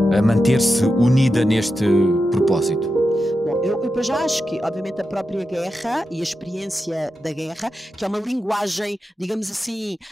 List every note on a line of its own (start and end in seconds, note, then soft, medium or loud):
0.00 2.79 D#2 soft
0.00 3.20 A#2 soft
0.00 3.63 D#3 soft
0.00 4.07 G3 soft
0.00 2.78 G6 soft
0.35 4.52 A#3 soft
0.83 4.99 C4 soft
1.33 5.49 D#4 soft
1.86 6.03 F4 soft
2.40 6.57 G4 soft
2.95 7.12 A#4 soft
3.53 7.12 C5 soft
4.12 7.12 D#5 soft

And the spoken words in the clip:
manter-se unida neste propósito. Bom, eu, eu já acho que, obviamente, a própria guerra e a experiência da guerra, que é uma linguagem, digamos assim,